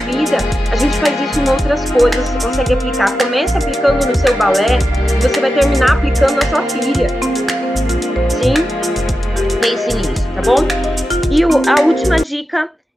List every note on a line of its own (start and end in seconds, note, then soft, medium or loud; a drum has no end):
0.00 2.66 F3 medium
0.00 2.66 G#3 medium
0.00 1.38 A#3 medium
0.00 0.52 D4 medium
0.00 2.67 G#4 medium
0.00 12.23 F5 medium
0.12 closed hi-hat soft
0.26 cabasa medium
0.39 0.98 F1 loud
0.39 closed hi-hat soft
0.39 cabasa soft
0.52 kick loud
0.52 closed hi-hat medium
0.52 cabasa soft
0.66 closed hi-hat soft
0.80 cabasa medium
0.93 closed hi-hat soft
0.93 cabasa soft
1.05 finger snap loud
1.05 closed hi-hat medium
1.05 cabasa soft
1.25 3.52 C4 medium
1.32 1.48 D#1 medium
1.32 cabasa medium
1.46 1.54 F1 medium
1.46 2.66 D#4 medium
1.46 closed hi-hat soft
1.46 cabasa soft
1.59 1.92 F1 medium
1.59 kick loud
1.59 closed hi-hat soft
1.59 cabasa soft
1.86 cabasa medium
1.99 2.45 F1 medium
1.99 closed hi-hat soft
1.99 cabasa soft
2.12 finger snap loud
2.12 closed hi-hat soft
2.12 cabasa soft
2.26 closed hi-hat soft
2.40 cabasa medium
2.53 2.62 F1 medium
2.53 closed hi-hat soft
2.53 cabasa soft
2.66 2.75 D#1 medium
2.66 6.95 D#3 medium
2.66 kick loud
2.66 closed hi-hat soft
2.66 cabasa soft
2.79 9.95 A#3 medium
2.79 closed hi-hat soft
2.87 6.95 G3 medium
2.94 cabasa medium
3.07 closed hi-hat soft
3.07 cabasa soft
3.20 finger snap medium
3.20 closed hi-hat soft
3.20 cabasa soft
3.47 3.62 A#1 medium
3.47 cabasa medium
3.61 3.69 D#1 medium
3.61 5.66 D4 medium
3.61 6.95 G4 medium
3.61 closed hi-hat soft
3.61 cabasa soft
3.74 closed hi-hat soft
3.74 cabasa soft
3.88 4.04 D#1 medium
4.01 cabasa medium
4.14 4.23 D#2 loud
4.14 kick loud
4.14 closed hi-hat soft
4.14 cabasa soft
4.27 finger snap loud
4.27 closed hi-hat soft
4.27 cabasa soft
4.41 closed hi-hat soft
4.55 cabasa medium
4.68 5.27 C2 loud
4.68 closed hi-hat soft
4.68 cabasa soft
4.81 kick loud
4.81 closed hi-hat soft
4.81 cabasa soft
4.95 closed hi-hat soft
5.08 cabasa medium
5.21 closed hi-hat soft
5.21 cabasa soft
5.34 7.81 C4 medium
5.34 finger snap medium
5.34 closed hi-hat medium
5.34 cabasa soft
5.61 5.76 A#1 medium
5.61 cabasa medium
5.75 5.83 C2 medium
5.75 closed hi-hat soft
5.75 cabasa soft
5.88 6.14 C2 medium
5.88 kick loud
5.88 closed hi-hat soft
5.88 cabasa soft
6.14 6.23 C2 medium
6.14 cabasa medium
6.28 closed hi-hat soft
6.28 cabasa soft
6.41 6.50 G1 medium
6.41 finger snap medium
6.41 closed hi-hat soft
6.41 cabasa soft
6.55 closed hi-hat soft
6.69 cabasa medium
6.82 closed hi-hat soft
6.82 cabasa soft
6.95 7.04 A#1 loud
6.95 11.24 F3 medium
6.95 7.21 F4 medium
6.95 kick loud
6.95 closed hi-hat medium
6.95 cabasa soft
7.09 closed hi-hat soft
7.19 11.24 G#3 medium
7.19 7.34 C4 loud
7.19 cabasa medium
7.35 7.47 G#4 medium
7.35 closed hi-hat soft
7.35 cabasa soft
7.48 7.62 F5 medium
7.48 finger snap medium
7.48 closed hi-hat medium
7.48 cabasa soft
7.63 7.88 C5 medium
7.75 7.91 G#1 medium
7.75 cabasa medium
7.89 7.97 A#1 medium
7.89 9.09 D4 medium
7.89 8.15 F4 medium
7.89 closed hi-hat soft
7.89 cabasa soft
8.02 closed hi-hat soft
8.02 cabasa soft
8.16 8.32 A#1 medium
8.16 8.28 C5 medium
8.30 cabasa medium
8.43 8.51 A#2 loud
8.43 kick medium
8.43 closed hi-hat soft
8.43 cabasa soft
8.56 finger snap medium
8.56 closed hi-hat soft
8.56 cabasa soft
8.70 closed hi-hat soft
8.82 8.90 F4 medium
8.82 cabasa medium
8.96 9.55 F1 loud
8.96 closed hi-hat soft
8.96 cabasa soft
9.09 kick loud
9.09 closed hi-hat medium
9.09 cabasa soft
9.23 closed hi-hat soft
9.36 9.44 G4 medium
9.36 cabasa medium
9.50 closed hi-hat soft
9.50 cabasa soft
9.63 finger snap medium
9.63 closed hi-hat medium
9.63 cabasa soft
9.77 9.89 D#5 medium
9.90 10.05 D#1 medium
9.90 11.24 D#4 medium
9.90 cabasa medium
10.00 10.12 F1 medium
10.00 12.05 C4 medium
10.00 closed hi-hat soft
10.04 cabasa soft
10.16 10.49 F1 loud
10.16 kick loud
10.16 closed hi-hat medium
10.16 cabasa soft
10.43 10.51 G4 medium
10.43 cabasa medium
10.57 11.02 F1 medium
10.57 closed hi-hat soft
10.57 cabasa soft
10.70 10.83 F5 medium
10.70 finger snap medium
10.70 closed hi-hat medium
10.70 cabasa soft
10.84 10.96 D#5 medium
10.84 closed hi-hat soft
10.97 cabasa medium
11.10 11.19 F1 medium
11.10 11.22 F4 loud
11.10 closed hi-hat soft
11.10 cabasa soft
11.23 11.32 D#1 loud
11.23 12.23 D#3 medium
11.23 11.49 F4 medium
11.23 kick loud
11.23 closed hi-hat medium
11.23 cabasa soft
11.37 12.23 A#3 medium
11.37 closed hi-hat soft
11.50 11.63 C4 medium
11.50 cabasa medium
11.64 11.76 G4 medium
11.64 closed hi-hat soft
11.64 cabasa soft
11.74 12.23 G3 medium
11.74 11.90 F5 medium
11.74 finger snap medium
11.74 closed hi-hat medium
11.78 cabasa soft
11.91 12.16 C5 medium
12.04 12.20 A#1 medium
12.04 cabasa medium
12.18 12.23 D#1 medium
12.18 12.23 D4 medium
12.18 12.23 F4 medium
12.18 12.23 G4 medium
12.18 closed hi-hat soft
12.18 cabasa soft